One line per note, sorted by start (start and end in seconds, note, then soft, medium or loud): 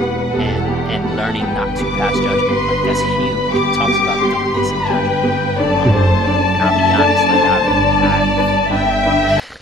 0.00 0.21 E1 medium
0.00 0.21 E2 medium
0.00 0.33 B4 medium
0.00 1.03 F#5 medium
0.33 1.28 E1 medium
0.33 1.28 E2 medium
0.33 0.41 B3 medium
0.33 0.41 G4 soft
0.33 0.68 A4 medium
0.67 0.76 B3 soft
0.67 0.75 G4 soft
0.67 1.04 G4 medium
1.04 1.12 B3 medium
1.04 1.12 G4 medium
1.04 1.41 A4 medium
1.04 1.41 F#5 medium
1.41 2.36 G1 medium
1.41 2.36 G2 medium
1.41 1.49 B3 medium
1.41 1.49 G4 medium
1.41 3.52 B4 medium
1.41 1.79 G5 medium
1.79 1.87 B3 soft
1.79 1.87 G4 soft
1.79 2.49 D6 medium
2.14 2.22 B3 soft
2.14 2.22 G4 medium
2.48 3.40 G1 medium
2.48 3.40 G2 medium
2.48 2.57 B3 medium
2.48 2.57 G4 medium
2.48 2.83 C6 medium
2.83 2.91 B3 medium
2.83 2.91 G4 medium
2.83 3.52 B5 medium
3.18 3.26 B3 soft
3.18 3.26 G4 medium
3.52 4.43 G1 medium
3.52 4.43 G2 medium
3.52 3.61 B3 medium
3.52 3.61 G4 medium
3.52 4.55 G4 medium
3.52 4.21 D6 loud
3.86 3.95 B3 medium
3.86 3.94 G4 medium
4.20 4.28 B3 medium
4.20 4.29 G4 medium
4.20 4.55 C6 medium
4.55 5.46 G1 medium
4.55 5.46 G2 medium
4.55 4.63 B3 medium
4.55 4.63 G4 medium
4.55 5.57 B4 medium
4.55 4.89 B5 medium
4.89 4.97 B3 medium
4.89 4.97 G4 medium
4.89 5.59 G5 medium
5.22 5.30 B3 medium
5.22 5.31 G4 medium
5.58 6.50 F#1 medium
5.58 6.50 F#2 medium
5.58 5.66 D4 medium
5.58 5.66 A4 medium
5.58 5.93 D5 medium
5.58 8.71 A5 loud
5.93 6.01 D4 medium
5.93 6.01 A4 medium
5.93 6.27 C5 medium
6.27 6.35 D4 medium
6.27 6.35 A4 medium
6.27 6.62 D5 medium
6.62 7.55 F#1 medium
6.62 7.54 F#2 medium
6.62 6.70 D4 medium
6.62 6.70 A4 medium
6.62 6.97 E5 medium
6.97 7.05 D4 medium
6.97 7.05 A4 medium
6.97 7.32 D5 medium
7.31 7.40 D4 medium
7.31 7.39 A4 medium
7.31 7.67 C5 medium
7.67 8.59 G1 medium
7.67 8.59 G2 medium
7.67 7.75 D4 medium
7.67 7.75 B4 medium
7.67 8.71 D5 medium
8.02 8.10 D4 medium
8.02 8.10 B4 medium
8.37 8.45 D4 medium
8.37 8.45 B4 medium
8.71 9.40 G1 medium
8.71 9.40 G2 medium
8.71 8.79 D4 medium
8.71 8.79 B4 medium
8.71 9.40 E5 medium
8.71 9.37 G5 loud
9.05 9.13 D4 medium
9.05 9.13 B4 medium